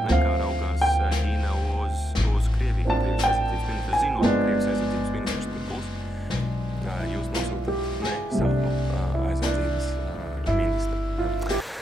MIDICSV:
0, 0, Header, 1, 5, 480
1, 0, Start_track
1, 0, Key_signature, 0, "major"
1, 0, Tempo, 1038062
1, 34, Time_signature, 4, 2, 24, 8
1, 5366, End_track
2, 0, Start_track
2, 0, Title_t, "Upright piano"
2, 0, Program_c, 0, 0
2, 0, Control_c, 0, 64, 127
2, 0, Note_on_c, 0, 64, 62
2, 41, Control_c, 0, 64, 0
2, 42, Note_on_c, 0, 53, 52
2, 44, Note_on_c, 0, 57, 48
2, 47, Note_on_c, 0, 60, 48
2, 50, Note_off_c, 0, 64, 0
2, 56, Note_on_c, 0, 77, 78
2, 110, Control_c, 0, 64, 127
2, 366, Note_off_c, 0, 77, 0
2, 377, Note_on_c, 0, 79, 80
2, 980, Note_off_c, 0, 79, 0
2, 1312, Note_off_c, 0, 60, 0
2, 1319, Note_on_c, 0, 60, 42
2, 1328, Note_on_c, 0, 62, 40
2, 1336, Note_on_c, 0, 65, 46
2, 1340, Note_on_c, 0, 81, 89
2, 1476, Note_off_c, 0, 81, 0
2, 1496, Note_on_c, 0, 79, 78
2, 1804, Note_off_c, 0, 79, 0
2, 1817, Note_on_c, 0, 80, 74
2, 1929, Note_off_c, 0, 53, 0
2, 1936, Note_on_c, 0, 53, 64
2, 1948, Note_off_c, 0, 60, 0
2, 1948, Note_on_c, 0, 56, 59
2, 1953, Note_off_c, 0, 62, 0
2, 1954, Note_off_c, 0, 57, 0
2, 1956, Control_c, 0, 64, 0
2, 1956, Note_on_c, 0, 59, 59
2, 1957, Note_off_c, 0, 65, 0
2, 1963, Note_on_c, 0, 62, 70
2, 2036, Control_c, 0, 64, 127
2, 2419, Note_off_c, 0, 80, 0
2, 3233, Note_on_c, 0, 64, 42
2, 3396, Note_on_c, 0, 65, 52
2, 3484, Note_off_c, 0, 64, 0
2, 3550, Note_on_c, 0, 67, 55
2, 3706, Note_off_c, 0, 65, 0
2, 3709, Note_on_c, 0, 68, 54
2, 3803, Note_off_c, 0, 67, 0
2, 3844, Note_on_c, 0, 48, 48
2, 3857, Note_on_c, 0, 55, 44
2, 3865, Note_off_c, 0, 53, 0
2, 3871, Note_off_c, 0, 56, 0
2, 3875, Note_off_c, 0, 59, 0
2, 3877, Control_c, 0, 64, 0
2, 3878, Note_off_c, 0, 62, 0
2, 3878, Note_on_c, 0, 57, 41
2, 3892, Note_on_c, 0, 62, 53
2, 3953, Control_c, 0, 64, 127
2, 3962, Note_off_c, 0, 68, 0
2, 4226, Note_on_c, 0, 64, 61
2, 4355, Note_off_c, 0, 62, 0
2, 4362, Note_on_c, 0, 62, 60
2, 4369, Note_off_c, 0, 64, 0
2, 4820, Note_off_c, 0, 62, 0
2, 4843, Note_on_c, 0, 64, 79
2, 5151, Note_off_c, 0, 64, 0
2, 5172, Note_on_c, 0, 65, 68
2, 5320, Note_on_c, 0, 67, 73
2, 5322, Note_off_c, 0, 65, 0
2, 5366, Note_off_c, 0, 48, 0
2, 5366, Note_off_c, 0, 55, 0
2, 5366, Note_off_c, 0, 57, 0
2, 5366, Note_off_c, 0, 67, 0
2, 5366, End_track
3, 0, Start_track
3, 0, Title_t, "Upright bass"
3, 0, Program_c, 1, 32
3, 44, Note_on_c, 1, 38, 80
3, 978, Note_off_c, 1, 38, 0
3, 1004, Note_on_c, 1, 33, 91
3, 1937, Note_off_c, 1, 33, 0
3, 1955, Note_on_c, 1, 31, 82
3, 2413, Note_off_c, 1, 31, 0
3, 2437, Note_on_c, 1, 30, 68
3, 2895, Note_off_c, 1, 30, 0
3, 2915, Note_on_c, 1, 35, 89
3, 3707, Note_off_c, 1, 35, 0
3, 3875, Note_on_c, 1, 36, 69
3, 4667, Note_off_c, 1, 36, 0
3, 4692, Note_on_c, 1, 37, 56
3, 4827, Note_off_c, 1, 37, 0
3, 4837, Note_on_c, 1, 31, 69
3, 5366, Note_off_c, 1, 31, 0
3, 5366, End_track
4, 0, Start_track
4, 0, Title_t, "Muted upright bass strokes"
4, 3726, Note_on_c, 9, 29, 39
4, 3772, Note_off_c, 9, 29, 0
4, 5366, End_track
5, 0, Start_track
5, 0, Title_t, "Drums"
5, 39, Note_on_c, 9, 25, 35
5, 39, Note_on_c, 9, 38, 33
5, 85, Note_off_c, 9, 38, 0
5, 515, Note_off_c, 9, 25, 0
5, 515, Note_on_c, 9, 25, 39
5, 515, Note_on_c, 9, 38, 49
5, 515, Note_on_c, 9, 44, 57
5, 561, Note_off_c, 9, 38, 0
5, 561, Note_off_c, 9, 44, 0
5, 994, Note_off_c, 9, 25, 0
5, 994, Note_on_c, 9, 25, 43
5, 994, Note_on_c, 9, 38, 36
5, 1040, Note_off_c, 9, 38, 0
5, 1474, Note_off_c, 9, 25, 0
5, 1474, Note_on_c, 9, 25, 37
5, 1474, Note_on_c, 9, 38, 50
5, 1474, Note_on_c, 9, 44, 59
5, 1520, Note_off_c, 9, 38, 0
5, 1520, Note_off_c, 9, 44, 0
5, 1954, Note_off_c, 9, 25, 0
5, 1954, Note_on_c, 9, 25, 41
5, 1954, Note_on_c, 9, 38, 33
5, 2000, Note_off_c, 9, 38, 0
5, 2434, Note_off_c, 9, 25, 0
5, 2434, Note_on_c, 9, 25, 39
5, 2434, Note_on_c, 9, 38, 55
5, 2434, Note_on_c, 9, 44, 49
5, 2480, Note_off_c, 9, 38, 0
5, 2480, Note_off_c, 9, 44, 0
5, 2914, Note_off_c, 9, 25, 0
5, 2914, Note_on_c, 9, 25, 44
5, 2914, Note_on_c, 9, 38, 33
5, 2960, Note_off_c, 9, 38, 0
5, 3395, Note_off_c, 9, 25, 0
5, 3395, Note_on_c, 9, 25, 40
5, 3395, Note_on_c, 9, 38, 48
5, 3395, Note_on_c, 9, 44, 57
5, 3441, Note_off_c, 9, 38, 0
5, 3441, Note_off_c, 9, 44, 0
5, 3717, Note_on_c, 9, 38, 26
5, 3763, Note_off_c, 9, 38, 0
5, 3879, Note_off_c, 9, 25, 0
5, 3879, Note_on_c, 9, 25, 30
5, 4356, Note_off_c, 9, 25, 0
5, 4356, Note_on_c, 9, 25, 34
5, 4356, Note_on_c, 9, 38, 37
5, 4356, Note_on_c, 9, 44, 54
5, 4402, Note_off_c, 9, 38, 0
5, 4402, Note_off_c, 9, 44, 0
5, 4835, Note_off_c, 9, 25, 0
5, 4835, Note_on_c, 9, 25, 38
5, 4835, Note_on_c, 9, 38, 25
5, 4882, Note_off_c, 9, 38, 0
5, 5312, Note_off_c, 9, 25, 0
5, 5312, Note_on_c, 9, 25, 29
5, 5312, Note_on_c, 9, 38, 38
5, 5312, Note_on_c, 9, 44, 40
5, 5359, Note_off_c, 9, 38, 0
5, 5359, Note_off_c, 9, 44, 0
5, 5366, Note_off_c, 9, 25, 0
5, 5366, End_track
0, 0, End_of_file